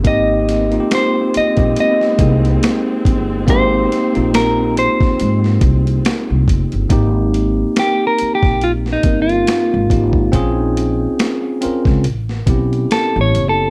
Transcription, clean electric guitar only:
0.07 0.94 D#5 loud
0.95 1.37 C5 medium
1.37 1.79 D#5 medium
1.80 3.03 D#5 medium
3.50 4.30 C5 loud
4.35 4.74 A#4 medium
4.79 6.45 C5 medium
7.79 8.07 G4 medium
8.07 8.35 A#4 medium
8.35 8.63 G4 medium
8.64 8.71 F4 medium
8.93 9.21 D#4 medium
9.22 10.57 F4 medium
10.57 11.31 D#4 medium
12.92 13.20 A4 medium
13.21 13.49 C#5 medium
13.49 13.70 A4 medium

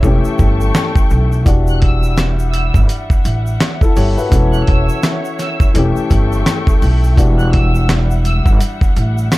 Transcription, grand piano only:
0.02 1.43 E3 medium
0.02 1.44 A3 medium
0.02 1.44 C#4 medium
0.07 1.45 G4 medium
1.44 4.27 E3 medium
1.44 4.28 D4 medium
1.44 3.57 F#4 medium
1.49 3.58 G4 medium
3.83 3.96 E4 medium
3.83 3.96 A4 medium
3.96 4.17 G4 medium
3.96 4.17 C#5 medium
4.18 4.31 F#4 medium
4.18 4.52 B4 medium
4.29 5.71 E3 medium
4.29 5.71 C#4 medium
4.29 5.72 F#4 medium
4.34 5.73 A4 medium
5.74 7.14 E3 medium
5.74 7.15 A3 medium
5.74 7.16 C#4 medium
5.78 7.17 G4 medium
7.16 9.38 E3 medium
7.16 9.38 D4 medium
7.16 9.28 F#4 medium
7.20 9.29 G4 medium

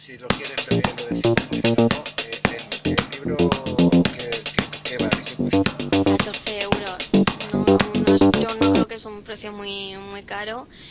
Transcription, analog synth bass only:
0.71 0.80 A#1 medium
1.11 1.20 A#1 medium
1.25 1.33 A#2 medium
1.37 1.49 A#1 soft
1.51 1.60 A#1 medium
1.64 1.74 A#2 medium
1.78 1.87 A#2 medium
2.85 2.94 F1 medium
3.25 3.34 F1 medium
3.39 3.48 F2 medium
3.66 3.74 F1 medium
3.79 3.88 F2 medium
3.93 4.01 F2 medium
5.00 5.08 G1 medium
5.39 5.49 G1 medium
5.53 5.62 G2 medium
5.66 5.77 G1 soft
5.80 5.89 G1 medium
5.93 6.02 G2 medium
6.06 6.15 G2 medium
7.14 7.22 G1 medium
7.54 7.63 G1 medium
7.68 7.76 G2 medium
7.94 8.03 G1 medium
8.07 8.17 G2 medium
8.21 8.30 G2 medium
8.34 8.43 D2 medium
8.61 8.76 G2 medium
8.75 8.84 A#1 loud

